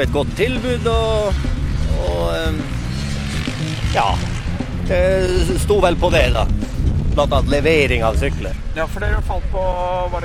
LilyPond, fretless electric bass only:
\new Staff \with { instrumentName = "Fretless electric bass" } { \clef bass \time 4/4 \key ees \dorian \tempo 4 = 118 ees,8 r16 ees,16 r16 ees,8 des,8 r16 des,16 r16 des,8 ees,16 r16 | bes,,8 r16 ges,16 r16 bes,,8 des,8. ees,16 r16 ees16 r16 ees,16 r16 | f,8 r16 f,16 r16 f,8 ees,8 r16 ees,16 r16 ees,8 f,16 r16 | c,8 r16 aes,16 r16 c,8 ees,8. f,16 r16 f,8 ees,8 |
ees,8 r2. r8 | }